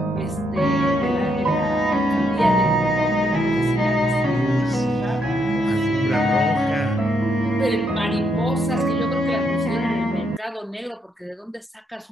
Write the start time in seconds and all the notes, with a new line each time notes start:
Already playing: G#1 D#3 D#5 D#6
0.16 D#2
0.37 G#3
0.56 D#3 C#4 C#5 C#6
0.80 D#2
1.02 G#3 B3
1.25 D#2
1.45 D#3 D#4 B4 B5
1.70 B3
1.93 G#3 C#4
2.17 D#2
2.38 B1 D#4 A#4 A#5
2.64 D#3
2.87 B2
3.10 G#3
3.32 D#3 E4 G#4 G#5
3.56 B2
3.78 G#3 D#4
4.02 B2
4.24 D#3 C#4
4.48 D#4
4.73 G#3 B3
4.99 B2
5.22 C#2 E4 G#5 G#6
5.48 G#3
5.70 G#2
5.93 C#4
6.12 G#3 D#4 F#5 F#6
6.35 G#2
6.56 C#4
6.78 G#2
6.97 G#3 A#3 E5 E6
7.22 E4
7.44 C#4
7.67 G#2
7.87 E2 G#3 D#5 D#6
8.12 G#3
8.33 E3
8.56 C#4
8.71 D#6
8.76 G#3 C#5 C#6
8.80 C#4
9.00 E3
9.22 C#4
9.45 E3
9.67 G#3 A#3
9.90 G#4
10.11 G#3 C#4
10.32 E3